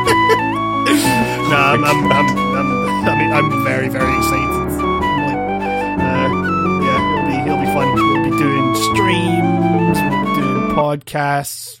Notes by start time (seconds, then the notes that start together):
0.05 A1 A2 B5 C#6
0.23 E3
0.39 C#4 A5
0.55 E4 C#6
0.73 C#4
0.89 E4
1.04 B1 B2 A5
1.21 F#3
1.38 D4 C#6
1.53 F#4 D6
1.72 D4
1.88 F#4 B5
2.02 G1 G2 B5
2.20 D3
2.36 B3 C#6
2.53 D4 D6
2.70 B3
2.86 D4 B5
3.02 A1 A2 A5
3.19 E3
3.35 G3 C#6
3.50 C#4 D6
3.69 G3
3.84 C#4
4.00 D1 D2 D6
4.17 A2
4.31 D3
4.49 F#3
4.67 D3
4.79 D6
4.83 F#3 C#6
4.99 G1 G2 B5
5.16 D3 A5
5.33 B3 F#5
5.47 G3 G5
5.60 A5
5.65 B3 G5
5.81 D4 A5
5.97 F#1 F#2 A5
6.15 D3 B5
6.30 F#3 D6
6.43 E3 F#6
6.49 E6
6.64 F#3 D6
6.79 A3 C#6
6.95 G1 G2 B5
7.14 E3 A5
7.30 G3 F#5
7.45 F#3 G5
7.62 G3 G5
7.78 B3 B5
7.93 A1 A2 E6
8.01 C#6
8.10 E3
8.15 A5
8.26 E4
8.31 D6
8.41 C#4
8.46 C#6
8.58 E4
8.74 A4
8.80 C#6
8.91 A1 A2
8.95 B5
9.09 E3
9.13 A5
9.25 E4 F#5
9.40 C#4
9.44 G5
9.57 E4
9.61 G5
9.74 A4
9.79 A5
9.88 G1 G2
9.95 A5
10.07 D3
10.11 B5
10.22 A3 C#6
10.39 G3 D6
10.55 A3
10.68 D4 D6
10.73 C#6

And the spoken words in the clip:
no, I'm, I'm, I'm, I'm, I mean, I'm very, very excited. I'm like, uh, yeah, it'll be, it'll be fun. We'll be doing streams. We'll be doing podcasts.